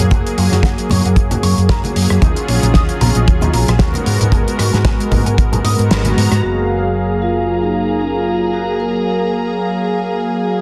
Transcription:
0.11 F#1 F#3 A#3 F#4 G#4, kick, closed hi-hat, high conga
0.27 closed hi-hat
0.38 F#2 F4, open hi-hat
0.52 F#2 F#4, snare, closed hi-hat, high conga
0.63 F#1 F#5, kick, snare, closed hi-hat
0.78 F#3, closed hi-hat
0.90 F#2 C#5, open hi-hat, high conga, low conga
1.05 F#2 F#5, closed hi-hat
1.16 kick, closed hi-hat
1.31 F#4, closed hi-hat, high conga, low conga
1.43 F#2 C#5, open hi-hat
1.58 F#2, closed hi-hat
1.69 F#1 F#3 A#3 G#4 A#4, kick, snare, closed hi-hat
1.84 F#3, closed hi-hat, high conga
1.96 F#2, open hi-hat
2.10 F#2, cross-stick, closed hi-hat
2.21 F#3 C#4 D#4 F4 G#4, kick, closed hi-hat, high conga
2.36 closed hi-hat
2.48 A#1 C#4, open hi-hat
2.63 A#1 D#4, closed hi-hat, high conga
2.74 D#2 D#5, kick, snare, closed hi-hat
2.89 D#3, closed hi-hat
3.01 A#1 A#4, open hi-hat, high conga, low conga
3.15 A#1 D#5, closed hi-hat
3.28 D#2, kick, closed hi-hat
3.41 D#4, closed hi-hat, high conga, low conga
3.53 A#1 A#4, open hi-hat
3.68 A#1, cross-stick, closed hi-hat
3.79 G#3 B3 F#4 A#4, kick, snare, closed hi-hat
3.94 D#3, closed hi-hat, high conga
4.06 G#2, open hi-hat
4.21 G#2, closed hi-hat, low conga
4.32 G#1 G#3 B3 F#4 G#4 A#4, kick, closed hi-hat, high conga
4.48 closed hi-hat
4.59 G#2 F#4, cross-stick, open hi-hat
4.73 G#2 G#4, snare, closed hi-hat, high conga
4.85 G#1 G#5, kick, snare, closed hi-hat
5.00 G#3, closed hi-hat
5.11 G#2 D#5, kick, open hi-hat, high conga, low conga
5.26 G#2 G#5, closed hi-hat
5.38 G#1, kick, closed hi-hat
5.52 G#4, closed hi-hat, high conga, low conga
5.64 G#2 G#3 B3 F#4 A#4 D#5, open hi-hat
5.79 G#2, closed hi-hat
5.90 G#1 B4, snare, closed hi-hat
6.04 G#3 B3 F#4 A#5, closed hi-hat, high conga
6.17 G#2, open hi-hat
6.31 G#2, cross-stick, closed hi-hat
6.42 F#1 F#3 A#3 F#4 G#4 F5 A#5
7.22 F4
7.63 D#4
8.01 C#4
8.15 F4
8.54 F#4
8.80 A#4

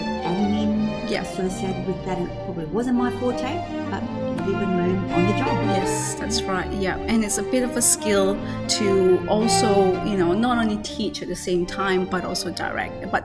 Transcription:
Already playing: A3 A5
0.04 D#2 F#3 F#4 C5
0.22 G3 A#4 G5
0.39 F#2 F#3 D4 A4 F#5
0.58 D3 D5
0.75 D#2 D#3 G3 C4 A4 C5 D#5
1.12 D2 G3 G4 C5
1.29 F3 F4 F5
1.47 C2 G3 A#3 D#4 D#5 G5
1.67 A3
1.84 D2 D3 G3 D4 G4 A#4 D5
2.21 A#1 A#4
2.39 G4
2.58 D2 A3 D4 A4
2.77 F#4
2.95 G2 A#3 G4 G5
3.14 A#4
3.31 G2 C4 D#4 G4 D#5
3.49 F4 A#4 F5
3.67 G2 A#3 D#4 G4 D#5
3.85 D4 A#4 D5
4.02 A1 A3 C4 A4 C5
4.20 C5
4.38 A1 F4 A4 F5
4.57 C5
4.74 A1 C4 A4
4.92 C5
5.09 A#1 D4 F4 F5
5.27 D5
5.46 A#1 A#4 F5 A#5
5.63 G4 D5 G5
5.81 C2 D#4 A4 C5 A5
5.99 D#5
6.09 G4 G5
6.17 D2 D4 G4 F#5 G5
6.37 D5
6.54 D2 F#4 F#5
6.72 D5
6.90 D2 G4 F#5 G5
7.08 A4 D5 A5
7.26 G1 C4 G4 G5
7.45 A#4
7.62 G1 D#4 G4 D#5
7.81 F4 A#4 F5
7.98 G1 A#3 D#4 G4 D#5
8.16 D4 A#4 D5
8.34 A1 A3 C4 A4 C5
8.52 C5
8.68 A1 C4 F4 A4 F5
8.87 C5
9.04 A1 F3 A4
9.22 C5
9.40 A#1 G4 F5 G5
9.58 D5
9.76 A#1 F5
9.94 F4 D5 F5
10.12 C2 G3 D#4 D#5
10.30 G5
10.49 D2 F#3 D#4 D#5 A5
10.68 F#5
10.86 D2 D4 D5 A5
11.05 F#5
11.24 D2 A5
11.42 F#5
11.61 G1 G2 D4 G4 C5 G5
11.79 A#3 A#4
11.97 G1 G2 D4 G4 A#4
12.15 A#3 A#4 F5
12.33 G1 G2 D4 G4 D#5
12.51 A#3 A#4 D5
12.69 A1 A2 A3 F4 C5
12.87 C4 A4
13.04 A1 A2 A3 A4 C5 F5

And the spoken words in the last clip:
of admin yeah. associated with that, and it probably wasn't my forte. But you live and learn on the job. Yes, that's right. Yeah, and it's a bit of a skill to also, you know, not only teach at the same time, but also direct. But